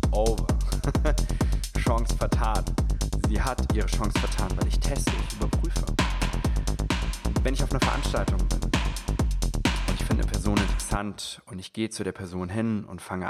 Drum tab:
HH |xxoxxxoxxxoxxxox|xxoxxxoxxxoxxxox|xxoxxxoxxxoxxxox|xxoxxxoxxxoxxxox|
SD |----------------|----------------|----o-------o---|----o-o-----o---|
BD |o---o---o---o---|o---o---o---o---|o---o---o---o---|o---o---o---o---|

HH |xxoxxxoxxxoxxxox|xxoxxxoxxxoxxxox|
SD |----o-------o---|----o-o-----o---|
BD |o---o---o---o---|o---o---o---o---|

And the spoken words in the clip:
Over. Chance vertan. Sie hat ihre Chance vertan, weil ich teste, ich überprüfe. Wenn ich auf einer Veranstaltung bin und ich finde eine Person interessant und ich gehe zu der Person hin und fange